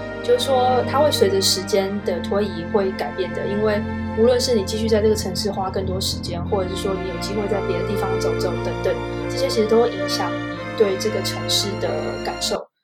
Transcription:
Already playing: double bass section G1, bassoon G3, french horn section G3 D#4, cello section A#3, viola section A#4 D#5, violin section A#4 G5, flute A#4, oboe A#4, clarinet D#5
0.39 viola section C5
0.92 viola section A#4, violin section G5
1.45 cello section G3, violin section G4, flute G4, viola section A#4
2.01 double bass section F1, timpani F2, bassoon F3, french horn section F3 C4, cello section A3, flute A4, violin section A4 A5, viola section C5, clarinet C5, oboe C5
2.18 timpani F2
2.26 timpani F2
2.34 timpani F2
2.42 timpani F2
2.59 timpani F2
2.67 timpani F2
2.76 timpani F2
2.85 timpani F2
2.93 timpani F2
3.01 timpani F2
3.09 timpani F2
3.17 timpani F2
3.25 timpani F2
3.33 timpani F2
3.41 timpani F2
3.49 timpani F2
3.58 timpani F2
3.66 timpani F2
3.74 timpani F2
3.83 timpani F2
3.91 timpani F2
3.99 timpani F2
4.08 timpani F2
4.15 timpani F2
4.23 timpani F2
4.31 timpani F2
4.39 timpani F2
4.47 timpani F2
4.56 timpani F2
4.64 timpani F2
4.73 timpani F2
4.80 timpani F2
4.88 timpani F2
4.96 timpani F2
5.04 timpani F2
5.12 timpani F2
5.19 timpani F2
5.27 timpani F2
5.36 timpani F2
5.45 timpani F2
5.53 timpani F2
5.60 timpani F2
5.69 timpani F2
5.77 timpani F2
5.85 timpani F2
5.93 timpani F2
6.01 timpani F2
6.10 timpani F2
6.17 timpani F2
6.25 timpani F2
6.33 timpani F2
6.42 timpani F2
6.47 double bass section A#1, cello section A#2, bassoon F3, trombone section F3 D4, clarinet D4, oboe D4, french horn section D4, viola section F4, violin section F4 D6, flute F5
7.52 oboe F4, french horn section G4, viola section A4, violin section A4
8.06 french horn section F4
8.54 trombone section F3 D4, bassoon F3, clarinet D4, oboe F4, viola section A#4, violin section A#4, flute F5
9.22 oboe A4, viola section C5, violin section C5
9.55 trombone section F3, bassoon F3, clarinet D4, french horn section D4, oboe A#4, viola section D5, violin section D5, flute F5
10.55 double bass section A1, cello section A2, trombone section F3 D#4, bassoon F3, clarinet D#4, french horn section D#4, oboe A4, viola section C5, violin section C5 D#6, flute F5
11.08 french horn section F4, violin section F6
11.60 oboe F4, viola section A4, violin section A4
11.85 oboe D#4, viola section G4, violin section G4
12.09 oboe D4, viola section F4, violin section F4

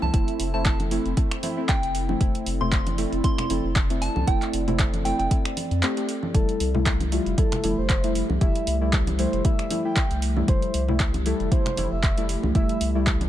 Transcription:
Already playing: synth stab A3 C4 E4, ambient pad C4 E4 A4 E5
0.02 analog synth bass C2, synth bell A5, high conga
0.13 analog synth bass F1, synth stab A3 C4 E4, kick, closed hi-hat
0.28 closed hi-hat
0.40 analog synth bass F1, open hi-hat
0.54 synth stab A3 C4 E4, synth bell A5
0.65 synth bell A5, kick, clap, closed hi-hat
0.80 closed hi-hat, high conga
0.91 synth stab A3 C4 E4, open hi-hat
1.06 analog synth bass F1, closed hi-hat
1.17 synth stab A3 C4 E4, kick, closed hi-hat
1.31 finger snap, closed hi-hat
1.43 synth stab A3 C4 E4, open hi-hat, high conga
1.57 synth stab A3 C4 E4
1.69 synth bell G5, kick, clap, closed hi-hat
1.83 analog synth bass F1, closed hi-hat
1.95 open hi-hat
2.09 synth stab A3 C4 E4, high conga
2.20 analog synth bass F1, synth stab A3 C4 E4, ambient pad D5, kick, closed hi-hat
2.35 closed hi-hat
2.46 analog synth bass F1, open hi-hat
2.61 synth stab A3 C4 E4, synth bell C6, low conga
2.72 kick, clap, closed hi-hat
2.87 closed hi-hat, high conga
2.98 synth stab A3 C4 E4, open hi-hat
3.12 analog synth bass F1, closed hi-hat
3.24 synth stab A3 C4 E4, synth bell C6, kick, closed hi-hat
3.38 synth bell C6, finger snap, closed hi-hat, low conga
3.50 analog synth bass F1, synth stab A3 C4 E4, open hi-hat, high conga
3.64 analog synth bass F1
3.76 kick, clap, closed hi-hat
3.90 synth stab A3 C4 E4, closed hi-hat
4.02 synth bell A5, open hi-hat
4.16 analog synth bass C2, high conga
4.27 analog synth bass F1, synth stab A3 C4 E4, synth bell G5, kick, closed hi-hat
4.42 clap, closed hi-hat
4.53 analog synth bass F1, open hi-hat
4.68 synth stab A3 C4 E4, closed hi-hat, low conga
4.79 kick, clap, closed hi-hat
4.94 closed hi-hat, high conga
5.05 synth stab A3 C4 E4, synth bell G5, open hi-hat
5.19 analog synth bass F1, synth bell G5, closed hi-hat
5.31 synth stab A3 C4 E4, kick, closed hi-hat
5.45 finger snap, closed hi-hat
5.57 open hi-hat, high conga
5.71 analog synth bass F2, closed hi-hat
5.83 synth stab A3 C4 G4, clap, closed hi-hat
5.97 synth stab A3 C4 G4, closed hi-hat
6.09 open hi-hat
6.23 high conga
6.34 analog synth bass F1, ambient pad F3 A3 G4 E5, synth stab G3 A3 E4, soft synth lead A4, kick, closed hi-hat
6.49 closed hi-hat
6.60 analog synth bass C2, open hi-hat
6.75 synth stab G3 A3 E4, low conga
6.86 kick, clap, closed hi-hat
7.00 closed hi-hat, high conga
7.12 synth stab G3 A3 E4, soft synth lead F4, open hi-hat
7.26 analog synth bass F1, closed hi-hat
7.38 synth stab G3 A3 E4, soft synth lead A4, kick, closed hi-hat
7.52 finger snap, closed hi-hat, low conga
7.64 analog synth bass F1, synth stab G3 A3 E4, open hi-hat, high conga
7.78 analog synth bass F1, soft synth lead C5
7.90 kick, clap, closed hi-hat
8.04 synth stab G3 A3 E4, closed hi-hat
8.15 open hi-hat
8.30 analog synth bass C2, high conga
8.41 analog synth bass F1, synth stab G3 A3 E4, soft synth lead E5, kick, closed hi-hat
8.55 closed hi-hat
8.67 analog synth bass C2, open hi-hat
8.81 synth stab G3 A3 E4
8.93 kick, clap, closed hi-hat
9.07 closed hi-hat, high conga
9.19 synth stab G3 A3 E4, soft synth lead C5, open hi-hat
9.33 analog synth bass F1, closed hi-hat
9.45 synth stab G3 A3 E4, soft synth lead E5, kick, closed hi-hat
9.59 finger snap, closed hi-hat
9.71 synth stab G3 A3 E4, open hi-hat, high conga
9.85 synth stab G3 A3 E4, soft synth lead G5
9.96 kick, clap, closed hi-hat
10.11 analog synth bass C2, closed hi-hat
10.22 open hi-hat
10.37 synth stab G3 A3 E4, high conga
10.48 analog synth bass F1, synth stab G3 A3 E4, soft synth lead C5, kick, closed hi-hat
10.62 closed hi-hat
10.74 analog synth bass C2, open hi-hat
10.88 synth stab G3 A3 E4, low conga
11.00 kick, clap, closed hi-hat
11.14 closed hi-hat, high conga
11.26 synth stab G3 A3 E4, soft synth lead A4, open hi-hat
11.40 analog synth bass F1, closed hi-hat
11.52 synth stab G3 A3 E4, soft synth lead C5, kick, closed hi-hat
11.66 finger snap, closed hi-hat, low conga
11.77 analog synth bass F1, synth stab G3 A3 E4, open hi-hat, high conga
11.92 analog synth bass F1, soft synth lead E5
12.03 kick, clap, closed hi-hat
12.17 synth stab G3 A3 E4, closed hi-hat
12.29 open hi-hat
12.43 analog synth bass C2, high conga
12.55 analog synth bass F1, synth stab G3 A3 E4, soft synth lead E5, kick, closed hi-hat
12.69 closed hi-hat
12.81 analog synth bass C2, open hi-hat
12.95 synth stab G3 A3 E4
13.07 kick, clap, closed hi-hat
13.21 closed hi-hat, high conga

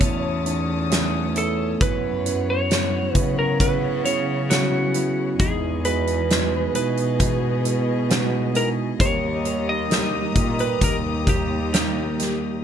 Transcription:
Already playing: cello section E2, tine electric piano A2 F#4, lead electric guitar C#5, string section C#5 A5
0.00 tine electric piano A3 B3 C#4 E4, steel-string acoustic guitar A3 C#4 E4 B4, string section D#6, kick, closed hi-hat
0.45 tine electric piano A3 B3 C#4 D#4, closed hi-hat
0.90 tine electric piano A3 B3 C#4 E4, steel-string acoustic guitar A3 C#4 E4 B4, snare, closed hi-hat
1.35 tine electric piano A3 B3 C#4 E4, lead electric guitar A4, closed hi-hat
1.80 cello section F#2, tine electric piano F#3 B3 C#4 E4, steel-string acoustic guitar F#3 C#4 E4 B4, lead electric guitar B4, string section F#5, kick, closed hi-hat
2.25 tine electric piano F#3 B3 C#4 E4, steel-string acoustic guitar C#4 E4 B4, closed hi-hat
2.50 lead electric guitar C#5
2.69 tine electric piano F#3 B3 C#4 E4, steel-string acoustic guitar F#3 C#4 E4 B4, snare, closed hi-hat
3.15 cello section C#3, tine electric piano F#3 B3 C#4 E4, lead electric guitar B4, kick, closed hi-hat
3.39 lead electric guitar A#4
3.60 steel-string acoustic guitar F#3 C#4 E4 B4, tine electric piano F#3 B3 C#4 E4, lead electric guitar B4, kick, closed hi-hat
4.04 tine electric piano F#3 B3 C#4 E4, lead electric guitar C#5, closed hi-hat
4.49 steel-string acoustic guitar F#3 C#4 E4 B4, tine electric piano F#3 B3 C#4 E4, lead electric guitar F#4, snare, closed hi-hat
4.93 tine electric piano F#3 B3 C#4 E4, steel-string acoustic guitar C#4 E4 B4, closed hi-hat
5.39 cello section E2, steel-string acoustic guitar E3 G#3 B3 D#4 G#4, tine electric piano E3 G#3 B3 D#4 E4, lead electric guitar G#4, string section G#4 D#5, kick, closed hi-hat
5.84 tine electric piano G#3 B3 D#4 F#4, steel-string acoustic guitar B3 D#4 G#4, lead electric guitar B4, closed hi-hat
6.07 closed hi-hat
6.29 steel-string acoustic guitar G#3 B3 D#4 G#4, tine electric piano G#3 B3 D#4 F#4, snare, closed hi-hat
6.74 cello section B2, tine electric piano G#3 B3 D#4 E4, lead electric guitar B4, closed hi-hat
6.97 closed hi-hat
7.19 steel-string acoustic guitar E3 G#3 B3 D#4 G#4, tine electric piano G#3 B3 D#4 F#4, kick, closed hi-hat
7.63 tine electric piano G#3 B3 D#4 E4, closed hi-hat
8.09 tine electric piano G#3 B3 D#4 F#4, steel-string acoustic guitar G#3 B3 D#4 G#4, snare, closed hi-hat
8.53 tine electric piano G#3 B3 D#4 E4, steel-string acoustic guitar B3 D#4 G#4, lead electric guitar A#4, closed hi-hat
8.99 cello section D#2, tine electric piano D#3 G3 A#3 D#4 G4, steel-string acoustic guitar D#3 A#3 D#4 G4 A#4, string section G4 A#5 D#6, lead electric guitar C#5, kick, closed hi-hat
9.44 tine electric piano G3 A#3 D#4 A#4, steel-string acoustic guitar G4 A#4, closed hi-hat
9.48 steel-string acoustic guitar D#4
9.69 lead electric guitar D#5
9.89 tine electric piano G3 A#3 D#4 A#4, steel-string acoustic guitar A#3 D#4 G4, snare, closed hi-hat
9.93 steel-string acoustic guitar A#4
10.34 cello section A#2, tine electric piano G3 A#3 D#4 A#4, kick, closed hi-hat
10.59 lead electric guitar B4, closed hi-hat
10.80 cello section D#2, steel-string acoustic guitar D#3 A#3 D#4 G4 A#4, tine electric piano G3 A#3 D#4 A#4, lead electric guitar A#4, kick, closed hi-hat
11.25 tine electric piano G3 A#3 D#4 G4, kick, closed hi-hat
11.29 lead electric guitar G4
11.72 tine electric piano G3 A#3 D#4 G4, steel-string acoustic guitar A#3 D#4 G4 A#4, lead electric guitar G4, snare, closed hi-hat
12.18 tine electric piano G3 A#3 D#4 G4, snare, closed hi-hat

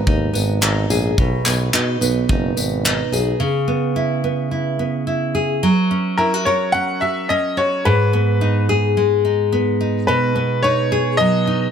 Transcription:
Already playing: nylon-string guitar G#2 B3
0.07 tuba D#2, nylon-string guitar D#4, kick
0.34 tuba G#1, nylon-string guitar B3, tambourine
0.61 tuba G#1, nylon-string guitar D#4, clap
0.90 tuba A#1, nylon-string guitar G#4, tambourine
1.18 tuba B1, nylon-string guitar B2, kick
1.46 tuba B1, nylon-string guitar B3, clap, tambourine
1.74 tuba B2, nylon-string guitar D#4, clap
2.01 tuba B1, nylon-string guitar B3, tambourine
2.29 tuba F#1, nylon-string guitar D#4, kick
2.57 tuba G#1, nylon-string guitar B3, tambourine
2.85 nylon-string guitar D#4, clap
3.12 tuba B1, nylon-string guitar G#4, tambourine
3.40 nylon-string guitar C#3
3.68 nylon-string guitar B3
3.96 nylon-string guitar E4
4.24 nylon-string guitar B3
4.51 nylon-string guitar E4
4.79 nylon-string guitar B3
5.07 nylon-string guitar E4
5.35 nylon-string guitar G#4
5.63 nylon-string guitar F#3
5.91 nylon-string guitar C#4
6.18 nylon-string guitar E4, upright piano A#4
6.34 nylon-string guitar F#4
6.45 nylon-string guitar A#4, upright piano C#5
6.72 nylon-string guitar C#4, upright piano F#5
7.01 nylon-string guitar F#4, upright piano E5
7.29 nylon-string guitar C#4, upright piano D#5
7.57 nylon-string guitar F#4, upright piano C#5
7.85 nylon-string guitar G#2, upright piano B4
8.13 nylon-string guitar B3
8.41 nylon-string guitar D#4
8.69 nylon-string guitar G#4
8.97 nylon-string guitar G#3
9.25 nylon-string guitar D#4
9.52 nylon-string guitar B3
9.81 nylon-string guitar D#4
10.07 nylon-string guitar B2, upright piano B4
10.36 nylon-string guitar B3
10.63 nylon-string guitar D#4, upright piano C#5
10.92 nylon-string guitar G#4
11.17 nylon-string guitar F#3, upright piano D#5
11.47 nylon-string guitar D#4

